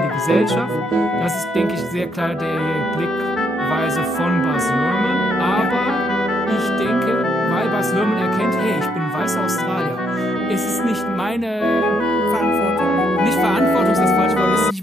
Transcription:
Already playing: oboe C5, flute E5
0.10 oboe G#4, flute B5
0.29 bassoon B2, french horn G#3, clarinet E4
0.41 flute A5
0.49 bassoon B2, french horn B2, clarinet F#3, oboe B4, flute G#5
0.69 bassoon B2, french horn D#3, clarinet B3
0.81 flute F#5
0.91 bassoon E2, french horn G#3, clarinet E4, oboe B4, flute F#5
1.12 bassoon E2, french horn B2, clarinet G#3
1.34 flute E5
1.55 bassoon E2, french horn G#3, clarinet E4
1.76 bassoon E2, french horn B2, clarinet G#3
1.97 bassoon E2, french horn E3, clarinet B3
2.18 bassoon E2, french horn G3, clarinet B3, oboe E4, flute E5
2.38 oboe G4
2.58 clarinet B3, oboe B4, flute G5
2.78 clarinet A3
2.97 clarinet B3, oboe G4
3.36 bassoon E2, french horn A3, clarinet C4, oboe A4, flute F#5
3.58 oboe F#4
3.76 oboe G4, flute E5
3.96 oboe F#4
4.14 french horn B3, oboe E4, flute A5
4.35 french horn C4
4.53 bassoon D#2, french horn A3, clarinet B3, oboe F#4, flute F#5
4.74 french horn B3
4.92 french horn F#3, clarinet B3, oboe B4
5.12 clarinet A3
5.31 clarinet B3, oboe A4, flute F#5
5.52 clarinet C4
5.70 bassoon E2, french horn G3, clarinet B3, oboe B4
5.89 oboe G4
6.08 french horn G3, oboe B4
6.28 oboe A4
6.46 french horn A3, clarinet B3, oboe G4, flute E5
6.66 french horn G3
6.85 bassoon C3, oboe E4, flute E5
7.07 flute D5
7.23 french horn E3, clarinet C4, oboe A4, flute E5
7.43 clarinet A3
7.62 bassoon B2, clarinet B3, oboe G4, flute G5
8.01 bassoon A2, french horn F#3, oboe F#4, flute A5
8.21 oboe A4
8.39 clarinet C4, oboe C5, flute E5
8.59 oboe B4
8.77 clarinet D4, oboe A4, flute F#5
8.98 oboe F#4
9.17 bassoon A2, french horn F#3, clarinet C4, oboe E4, flute A5
9.37 flute A5
9.57 bassoon B2, french horn E3, clarinet B3, oboe B4, flute G5
9.77 oboe G4
9.97 bassoon B2, french horn F#3, clarinet B3, oboe F#4, flute D#5
10.06 oboe E4
10.17 oboe D#4
10.35 bassoon E2, french horn G3, clarinet B3, oboe D#4
10.40 flute G5
10.79 oboe E4
11.60 bassoon E2, french horn B3, clarinet E4, oboe C#5, flute E5
11.81 french horn G#3, clarinet G#4, flute G#5
12.00 french horn B3, clarinet E4, oboe B4, flute B5
12.21 french horn G#3, clarinet G#4
12.39 french horn B3, clarinet E4, oboe E5, flute G#5
12.60 french horn G#3, clarinet G#4
12.77 french horn E3, clarinet C#4, oboe C#5, flute A5
12.98 french horn F#3, clarinet E4, flute F#5
13.16 french horn E3, clarinet C#4, oboe B4, flute G#5
13.37 french horn F#3, clarinet E4, flute F#5
13.56 french horn E3, clarinet C#4, oboe A4, flute E5
13.76 french horn F#3, clarinet E4
13.95 bassoon D#2, french horn F#3, clarinet B3, flute F#5
14.15 french horn A3, clarinet D#4
14.35 french horn F#3, clarinet B3, oboe B4, flute D#6
14.54 french horn A3, clarinet D#4

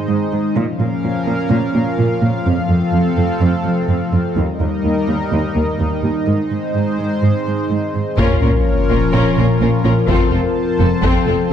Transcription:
Already playing: analog synth pad G#3 D#4 C5 D#5
0.08 cello section G#2
0.32 cello section G#2
0.56 cello section A#2, analog synth pad F3 C#4 A#4 F5
0.79 cello section A#2
1.03 cello section A#2
1.26 cello section A#2
1.50 cello section A#2
1.74 cello section A#2
1.98 cello section A#2
2.21 cello section A#2
2.45 cello section F2, analog synth pad C4 A4
2.69 cello section F2
2.93 cello section F2
3.17 cello section F2
3.40 cello section F2
3.64 cello section F2
3.88 cello section F2
4.12 cello section F2
4.36 cello section D#2, analog synth pad G3 D#4 A#4 D#5
4.60 cello section D#2
4.84 cello section D#2
5.08 cello section D#2
5.31 cello section D#2
5.55 cello section D#2
5.79 cello section D#2
6.03 cello section D#2
6.27 cello section G#2, analog synth pad G#3 C5
6.51 cello section G#2
6.75 cello section G#2
6.98 cello section G#2
7.22 cello section G#2
7.46 cello section G#2
7.70 cello section G#2
7.94 cello section G#2
8.17 double bass section A#1, cello section A#2, analog synth pad F3 F4 A#4 C#5, viola section C#4, french horn section C#4, violin section F4 A#4, taiko, sub drop
8.41 double bass section A#1, cello section A#2, viola section C#4, violin section F4 A#4
8.89 double bass section A#1, cello section A#2, viola section C#4, violin section F4 A#4
9.13 double bass section A#1, cello section A#2, viola section C#4, violin section F4 A#4
9.37 double bass section A#1, cello section A#2, viola section C#4, violin section F4 A#4
9.60 double bass section A#1, cello section A#2, viola section C#4, violin section F4 A#4
9.84 double bass section A#1, cello section A#2, viola section C#4, violin section F4 A#4
10.08 double bass section F1, cello section F2, french horn section C4, viola section C4, violin section F4 A4, analog synth pad C5 A5, taiko
10.31 double bass section F1, cello section F2, viola section C4, violin section F4 A4
10.79 double bass section F1, cello section F2, viola section C4, violin section F4 A4
11.02 double bass section F1, cello section F2, viola section C4, violin section F4 A4, french horn section A4, taiko
11.26 double bass section F1, cello section F2, viola section C4, violin section F4 A4

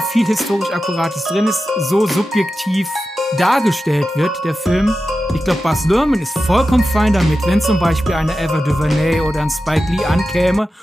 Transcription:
Already playing: synth bell A#5
0.00 synth bell A#6
0.05 closed hi-hat
0.12 closed hi-hat
0.19 closed hi-hat
0.26 closed hi-hat
0.33 closed hi-hat
0.39 snare, clap, closed hi-hat
0.61 synth bell C5 C6, closed hi-hat
0.83 synth bell C#5 C#6, closed hi-hat
1.04 closed hi-hat
1.11 closed hi-hat
1.18 closed hi-hat
1.25 synth bell D#5 D#6, closed hi-hat
1.47 synth bell C#5 C#6, open hi-hat
1.68 synth bell C5 C6, closed hi-hat
1.89 closed hi-hat
2.00 closed hi-hat
2.09 snare, clap, closed hi-hat
2.31 synth bell A#5 A#6, closed hi-hat
2.53 closed hi-hat
2.74 closed hi-hat
2.85 closed hi-hat
2.95 synth bell G#5 G#6, closed hi-hat
3.17 synth bell C5 C6, open hi-hat
3.38 synth bell A#5 A#6, closed hi-hat
3.45 closed hi-hat
3.52 closed hi-hat
3.59 closed hi-hat
3.66 closed hi-hat
3.73 closed hi-hat
4.02 synth bell C5 C6
4.23 synth bell C#5 C#6
4.66 808-style bass D#1, synth bell D#5 D#6, kick, closed hi-hat
4.87 synth bell C#5 C#6, open hi-hat
5.08 synth bell C5 C6, closed hi-hat
5.29 808-style bass D#1, kick, closed hi-hat
5.41 closed hi-hat
5.50 snare, clap, closed hi-hat
5.72 808-style bass D#1, synth bell A#5 A#6, kick, closed hi-hat
5.93 closed hi-hat
6.15 closed hi-hat
6.26 closed hi-hat
6.36 808-style bass C#2, synth bell C#5 C#6, kick, closed hi-hat
6.57 synth bell C5 C6, open hi-hat
6.68 808-style bass C#2, kick
6.78 synth bell A#5 A#6, closed hi-hat
6.86 closed hi-hat
6.93 closed hi-hat
7.00 closed hi-hat
7.07 closed hi-hat
7.14 closed hi-hat
7.20 snare, clap, closed hi-hat
7.42 synth bell C5 C6, closed hi-hat
7.64 synth bell C#5 C#6, closed hi-hat
7.85 808-style bass C#2, kick, closed hi-hat
7.92 closed hi-hat
7.99 closed hi-hat
8.06 808-style bass D#1, synth bell D#5 D#6, kick, closed hi-hat
8.28 synth bell C#5 C#6, open hi-hat
8.49 synth bell C5 C6, closed hi-hat
8.70 808-style bass D#1, kick, closed hi-hat
8.81 closed hi-hat
8.90 808-style bass C#1, snare, clap, closed hi-hat
9.12 808-style bass D#1, synth bell A#5 A#6, kick, closed hi-hat
9.34 closed hi-hat
9.55 closed hi-hat
9.66 closed hi-hat
9.76 808-style bass G#1, synth bell G#5 G#6, kick, closed hi-hat
9.98 synth bell C5 C6, open hi-hat
10.09 808-style bass G#1, kick
10.19 synth bell A#5 A#6, closed hi-hat
10.26 closed hi-hat
10.33 closed hi-hat
10.40 closed hi-hat
10.47 closed hi-hat
10.54 closed hi-hat

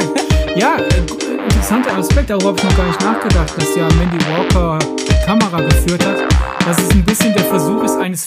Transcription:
0.00 tine electric piano D4 D#4 G4 A#4, closed hi-hat
0.18 closed hi-hat
0.30 lead electric guitar D#5, kick, snare, closed hi-hat
0.48 tine electric piano D4 D#4 G4 A#4, lead electric guitar D#5
0.60 closed hi-hat
0.78 tine electric piano D4 D#4 G4 A#4, lead electric guitar C5
0.90 kick, snare, closed hi-hat
1.08 closed hi-hat
1.20 detuned saw bass C2, closed hi-hat
1.38 detuned saw bass G2
1.50 kick, snare, closed hi-hat
1.89 cross-stick
1.98 tine electric piano D4 D#4 G4 A#4
2.10 kick, snare, closed hi-hat
2.40 tine electric piano D4 D#4 G4 A#4, closed hi-hat
2.58 detuned saw bass C2, lead electric guitar A#4, closed hi-hat
2.70 lead electric guitar G4, kick, snare, closed hi-hat
2.88 detuned saw bass G2
3.00 tine electric piano D4 D#4 G4 A#4, closed hi-hat
3.30 detuned saw bass D#2, kick, snare, closed hi-hat
3.48 detuned saw bass D#2, closed hi-hat
3.60 tine electric piano D4 D#4 G4 A#4, lead electric guitar G4, closed hi-hat
3.90 detuned saw bass F1, kick, snare, closed hi-hat
4.20 detuned saw bass F2, snare
4.38 tine electric piano C4 D#4 G4 A4
4.50 kick, snare, closed hi-hat
4.80 tine electric piano C4 D#4 G4 A4, snare, closed hi-hat
4.98 closed hi-hat
5.00 closed hi-hat
5.06 lead electric guitar D#5, closed hi-hat
5.10 kick, snare, closed hi-hat
5.16 closed hi-hat
5.21 closed hi-hat
5.28 lead electric guitar D#5
5.41 snare, closed hi-hat
5.58 tine electric piano C4 D#4 G4 A4, lead electric guitar C5
5.71 kick, snare, closed hi-hat
5.88 closed hi-hat
6.00 detuned saw bass F1, tine electric piano C4 D#4 G4 A4, lead electric guitar C5, snare, closed hi-hat
6.18 detuned saw bass C2
6.31 kick, snare, closed hi-hat
6.60 snare
6.78 tine electric piano C4 D#4 G4 A4, snare
6.90 kick, snare
7.08 snare
7.20 lead electric guitar D#5, snare, closed hi-hat
7.38 tine electric piano C4 D#4 G4 A4, lead electric guitar D#5, snare, closed hi-hat
7.50 tine electric piano C4 D#4 G4 A4
7.80 tine electric piano C4 D#4 G4 A4

